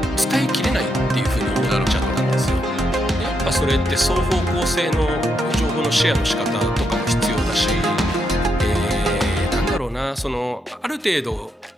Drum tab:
CC |----------------|----------------|----------------|x---------------|
HH |x-xxx-xxxxxxxxxx|x-xxx-xxxxxxxxxx|x-xxxxxxxxxxxxxx|xxxxxxxxxxxxxxxx|
TB |----------------|----------------|----------------|xxxxxxxxxxxxxxxx|
CP |----------------|----------------|----------------|----x-------x---|
SD |----o----o--o---|----o-------o---|----o----o--oo-o|----o-------o---|
BD |o---o---o---o---|o---o---o---o---|o---o---o---o---|o---o---o---o---|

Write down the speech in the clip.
えきれないっていうふうに思っちゃったんですよ。でやっぱそれって双方向性の情報のシェアの仕方とかも必要だし、えーなんだろうなそのある程度